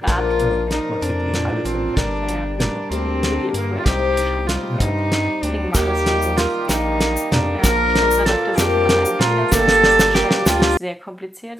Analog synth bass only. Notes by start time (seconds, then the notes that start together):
0.07 A#1
1.02 F2
1.65 A1
1.97 G1
2.91 D2
3.54 G2
3.86 C2
4.80 G2
5.43 D2
5.75 D#2
6.69 A#1
7.32 F2
7.64 A#1
8.58 F2
9.20 A#2
9.52 G1
10.46 D2